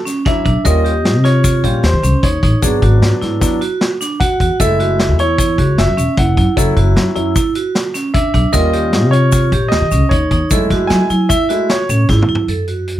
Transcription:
0.05 C#4, snare, closed hi-hat, shaker
0.25 F#3 C#4 D4 E4 E5, kick, snare, closed hi-hat
0.45 B1 D4, kick, closed hi-hat
0.64 D#2 G3 C#4 F4 A#4 D#5, kick, closed hi-hat, shaker
0.85 G4, closed hi-hat
1.05 snare, closed hi-hat
1.14 C3
1.24 F4 C#5, snare, closed hi-hat
1.44 F4, kick, closed hi-hat, shaker
1.63 A#1 G3 C#4 F4 G4, kick, closed hi-hat
1.83 D#2 C5, snare, closed hi-hat, shaker
1.93 D#3
2.03 C#2 C#4, closed hi-hat, shaker
2.23 D#2 D#4 C#5, kick, closed hi-hat
2.43 A1 D#4, kick, closed hi-hat
2.62 G#1 F#3 B3 D4 G#4, kick, closed hi-hat, shaker
2.82 G#1 F#4, kick, closed hi-hat
3.02 G#2, snare, closed hi-hat
3.21 G#2 E4, snare, closed hi-hat
3.41 F#3 B3 D4 E4, kick, snare, closed hi-hat, shaker
3.61 F#4, closed hi-hat
3.81 snare, closed hi-hat
4.01 D4, snare, closed hi-hat, shaker
4.20 F#4 F#5, kick, closed hi-hat, shaker
4.40 E2 F#4, kick, closed hi-hat
4.59 F#1 G#3 A3 E4 A4 E5, kick, closed hi-hat, shaker
4.80 F#4, closed hi-hat
4.99 snare, closed hi-hat
5.09 E2
5.19 E4 C#5, closed hi-hat
5.38 E4, kick, closed hi-hat, shaker
5.58 C#2 F#4, kick, closed hi-hat
5.78 F#1 E5, snare, closed hi-hat, shaker
5.87 F#2
5.97 E1 C#4, closed hi-hat, shaker
6.17 F#1 E4 F#5, kick, closed hi-hat
6.37 F#2 E4, kick, closed hi-hat
6.57 F#1 F#3 C#4 E4 A4, kick, closed hi-hat, shaker
6.77 F#1 F#4, kick, closed hi-hat
6.96 F#2, snare, closed hi-hat
7.15 F#2 F#3 C#4 E4, closed hi-hat
7.36 E4, kick, closed hi-hat, shaker
7.55 F#4, closed hi-hat
7.75 snare, closed hi-hat, shaker
7.94 C#4, snare, closed hi-hat, shaker
8.14 D4 E5, kick, closed hi-hat
8.34 B1 D4, kick, closed hi-hat
8.53 D#2 G3 C#4 F4 A#4 D#5, kick, closed hi-hat, shaker
8.73 G4, closed hi-hat
8.93 snare, closed hi-hat
9.02 C3
9.11 F4 C#5, closed hi-hat
9.32 F4, kick, closed hi-hat, shaker
9.52 A#1 G4, kick, closed hi-hat
9.68 D#2 D#5, snare, closed hi-hat, shaker
9.82 D#3
9.91 C#2 C#4, closed hi-hat, shaker
10.09 D#2 D#4 C#5, kick, closed hi-hat
10.31 D#2 D#4, kick, closed hi-hat
10.50 F#2 G#3 A3 E4 A4, kick, closed hi-hat, shaker
10.70 F#2 F#4, kick, snare, closed hi-hat
10.87 F#3 G#5, snare, closed hi-hat, shaker
11.10 F#3 E4, closed hi-hat, shaker
11.29 E4 E5, kick, closed hi-hat, shaker
11.49 G#3 A3 E4 F#4, closed hi-hat, shaker
11.69 C#5, snare, closed hi-hat, shaker
11.89 A2 C#4, closed hi-hat, shaker
12.09 G#2 E4, kick, snare, shaker
12.22 mid tom
12.29 F#2 E4
12.35 floor tom
12.48 F#2 A4, closed hi-hat
12.68 F#4, closed hi-hat
12.88 closed hi-hat

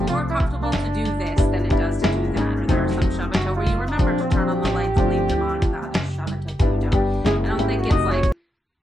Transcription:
Already playing: F3 A3 C4 D4
0.07 C2 F4, closed hi-hat, high conga, shaker
0.28 E4, shaker
0.40 kick, closed hi-hat, shaker
0.62 D4, high conga, shaker
0.72 F#1, snare, closed hi-hat, shaker
0.93 shaker
1.06 closed hi-hat, low conga, shaker
1.26 closed hi-hat, shaker
1.37 G1 G3 B3 D4 E4, kick, closed hi-hat, shaker
1.59 shaker
1.69 G3 B3 D4 E4, kick, closed hi-hat, shaker
1.91 shaker
2.02 F#1 G#3 A#3 C#4 E4, snare, closed hi-hat, shaker
2.24 shaker
2.35 G#1 G#3 A#3 C#4 D#4, closed hi-hat, low conga, shaker
2.57 shaker
2.68 F1 F#3 A3 C4 D#4, kick, closed hi-hat, high conga, shaker
2.89 snare, shaker
3.01 kick, closed hi-hat, shaker
3.22 high conga, shaker
3.33 F#1 F#4, snare, closed hi-hat, shaker
3.54 F4, shaker
3.66 kick, closed hi-hat, low conga, shaker
3.86 D#4, closed hi-hat, shaker
3.98 A#1 F3 G3 C4 D4, kick, closed hi-hat, shaker
4.19 C4, shaker
4.30 F3 G3 C4 D4, kick, closed hi-hat, shaker
4.51 G4, shaker
4.63 A1, snare, closed hi-hat, shaker
4.84 shaker
4.96 G1 F3 A3 C4 D4, kick, closed hi-hat, low conga, shaker
5.17 shaker
5.28 D2, closed hi-hat, high conga, shaker
5.49 shaker
5.62 kick, closed hi-hat, shaker
5.82 high conga, shaker
5.94 F#1, snare, closed hi-hat, shaker
6.14 shaker
6.27 closed hi-hat, low conga, shaker
6.48 closed hi-hat, shaker
6.59 G1 G3 B3 D4 E4, kick, closed hi-hat, shaker
6.81 shaker
6.92 G3 B3 D4 G4, kick, closed hi-hat, low conga, shaker
7.13 shaker
7.24 F#1 G#3 A#3 C#4 E4 G#4, snare, closed hi-hat, shaker
7.46 G4, shaker
7.57 G#1 G#3 A#3 C#4 E4, closed hi-hat, low conga, shaker
7.79 F#4, shaker
7.90 F1 C3 A3 D#4 F#4 D#5, kick, closed hi-hat, high conga, shaker
8.11 C#5, snare, shaker
8.23 kick, closed hi-hat, shaker

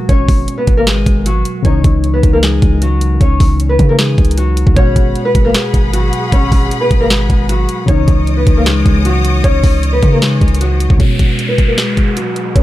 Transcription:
Already playing: B2 G#3 F#4
0.09 G#1 C#4 C#5, kick, closed hi-hat
0.28 G#1, kick, open hi-hat
0.48 closed hi-hat
0.58 B3 B4
0.67 G#1, kick, closed hi-hat
0.77 A#3 A#4
0.87 G#3 G#4, snare, closed hi-hat
1.06 G#1, kick, closed hi-hat
1.26 F#3 F#4, closed hi-hat
1.45 closed hi-hat
1.62 C#2 C#3 E3 C#4 C#5, kick, closed hi-hat
1.67 D#4
1.84 C#2, kick, closed hi-hat
2.04 closed hi-hat
2.14 B3 B4
2.23 C#2, kick, closed hi-hat
2.33 A#3 A#4
2.43 G#3 G#4, snare, closed hi-hat
2.62 C#2, kick, closed hi-hat
2.82 F#3 F#4, closed hi-hat
3.01 closed hi-hat
3.21 C#2 C#4 C#5, kick, closed hi-hat
3.40 C#2, kick, open hi-hat
3.60 closed hi-hat
3.69 B3 B4
3.79 C#3, kick, closed hi-hat
3.89 A#3 A#4
3.99 G#3 G#4, snare, closed hi-hat
4.18 C#2, kick, closed hi-hat
4.25 closed hi-hat
4.31 closed hi-hat
4.38 F#3 F#4, closed hi-hat
4.57 closed hi-hat
4.67 C#2, kick
4.74 G#1 B2 G#3 C#4 G#4 C#5 F#5 B5, kick, closed hi-hat
4.79 F#4
4.96 G#1, kick, closed hi-hat
5.15 closed hi-hat
5.25 B3 B4
5.35 G#1, kick, closed hi-hat
5.45 A#3 A#4
5.54 G#3 G#4, snare, closed hi-hat
5.74 G#1, kick, closed hi-hat
5.93 F#3 F#4, closed hi-hat
6.13 closed hi-hat
6.32 G#1 C#4 C#5, kick, closed hi-hat
6.52 G#1, kick, open hi-hat
6.71 closed hi-hat
6.81 B3 B4
6.91 G#1, kick, closed hi-hat
7.01 A#3 A#4
7.10 G#3 G#4, snare, closed hi-hat
7.30 G#1, kick, closed hi-hat
7.49 F#3 F#4, closed hi-hat
7.69 closed hi-hat
7.86 C#2 C#3 E3 C#4 C#5 D#5 D#6, kick, closed hi-hat
7.90 D#4
8.08 C#2, kick, closed hi-hat
8.27 closed hi-hat
8.37 B3 B4
8.47 C#2, kick, closed hi-hat
8.57 A#3 A#4
8.66 G#3 G#4, snare, closed hi-hat
8.86 C#2, kick, closed hi-hat
9.05 F#3 F#4, closed hi-hat
9.25 closed hi-hat
9.44 C#2 C#4 C#5, kick, closed hi-hat
9.64 C#2, kick, open hi-hat
9.83 closed hi-hat
9.93 B3 B4
10.03 C#3, kick, closed hi-hat
10.12 A#3 A#4
10.22 G#3 G#4, snare, closed hi-hat
10.41 C#2, kick, closed hi-hat
10.48 closed hi-hat
10.54 closed hi-hat
10.61 F#3 F#4, closed hi-hat
10.80 closed hi-hat
10.90 C#2, kick
10.97 B2 G#3 C#4 F#4 B4 C#5, kick, closed hi-hat, downlifter
11.02 F#4
11.19 kick, closed hi-hat
11.39 closed hi-hat
11.49 B3 B4
11.58 kick, closed hi-hat
11.68 A#3 A#4
11.78 G#3 G#4, snare, closed hi-hat
11.97 kick, closed hi-hat
12.17 F#3 F#4, closed hi-hat
12.36 closed hi-hat
12.56 C#4 C#5, kick, closed hi-hat

